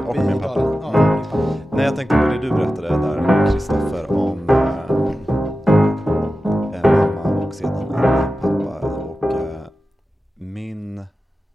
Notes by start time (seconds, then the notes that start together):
0.17 G1 G2 D#3 A#3 C4 G4
0.55 C2 C3 D#3 A#3 C4 G4
0.93 G#1 G#2 D#3 G#3 C4 G#4
1.32 D#1 D#2 D#3 G#3 C4 G#4
1.72 G#1 G#2 D#3 G#3 C4 G#4
2.10 D2 D3 F#3 A3 F#4
2.50 A1 A2 D3 F#3 A3 F#4
2.89 D2 D3 F#3 A3 F#4
3.11 F1
3.15 E2 F2
3.24 F#2
3.28 G1 G2 D3 G3 B3 G4
3.69 D2 D3 G3 B3 G4
4.09 G1 G2 D3 G3 B3 G4
4.49 C2 C3 D#3 G3 C4 G4
4.89 G1 G2 D#3 G3 C4 G4
5.28 C2 C3 D#3 G3 C4 G4
5.67 G#1 G#2 D#3 G#3 C4 G#4
6.06 D#1 D#2 D#3 G#3 C4 G#4
6.45 G#1 G#2 D#3 G#3 C4 G#4
6.84 G1 G2 D#3 G3 C4 G4
7.24 G1 G2 D#3 G3 C4 G4
7.63 G1 G2 D3 G3 B3 G4
7.82 A#1
7.89 A1 A#1
7.97 B1
8.02 C2 C3 D#3 G3 C4 G4
8.42 G1 G2 D#3 G3 C4 G4
8.81 C2 C3 D#3 G3 C4 G4
9.21 C2 C4 D#4 G4